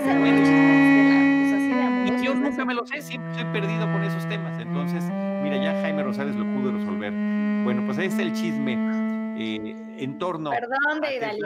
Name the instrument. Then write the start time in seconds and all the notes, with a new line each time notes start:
cello
0.04 D#3 C#4
1.71 B3
2.98 E3
4.67 F3
5.10 G3
6.04 G#3
7.08 G#3
8.11 A3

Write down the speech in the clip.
sé algunos chismes de la, pues así de amorosos. yo nunca me lo sé, siempre estoy perdido con esos temas. Entonces, mira, ya Jaime Rosales lo pudo resolver. Bueno, pues ahí está el chisme. Eh, en torno Perdón, Deidali,